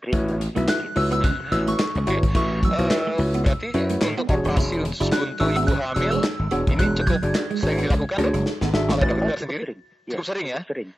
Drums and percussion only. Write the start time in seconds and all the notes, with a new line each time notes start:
0.13 kick, closed hi-hat
0.28 closed hi-hat
0.41 closed hi-hat
0.56 closed hi-hat
0.68 snare, clap, closed hi-hat
0.96 open hi-hat
1.12 closed hi-hat
1.24 kick, closed hi-hat
1.52 closed hi-hat
1.67 closed hi-hat
1.79 snare, clap, closed hi-hat
1.95 closed hi-hat
2.07 closed hi-hat
2.23 kick, closed hi-hat
2.35 kick, closed hi-hat
2.63 kick, closed hi-hat
2.78 closed hi-hat
2.91 snare, clap, closed hi-hat
3.18 open hi-hat
3.34 closed hi-hat
3.46 kick, closed hi-hat
3.74 closed hi-hat
3.90 closed hi-hat
4.01 snare, clap, closed hi-hat
4.29 kick, closed hi-hat
4.45 closed hi-hat
4.57 kick, closed hi-hat
4.72 closed hi-hat
4.85 closed hi-hat
5.00 closed hi-hat
5.12 snare, clap, closed hi-hat
5.40 open hi-hat
5.56 closed hi-hat
5.68 kick, closed hi-hat
5.96 closed hi-hat
6.12 closed hi-hat
6.23 snare, clap, closed hi-hat
6.51 closed hi-hat
6.67 kick, closed hi-hat
6.79 kick, closed hi-hat
7.07 kick, closed hi-hat
7.23 closed hi-hat
7.35 snare, clap, closed hi-hat
7.51 closed hi-hat
7.62 open hi-hat
7.78 closed hi-hat
7.90 kick, closed hi-hat
8.18 closed hi-hat
8.34 closed hi-hat
8.46 snare
8.61 snare
8.74 snare
8.89 snare
9.01 kick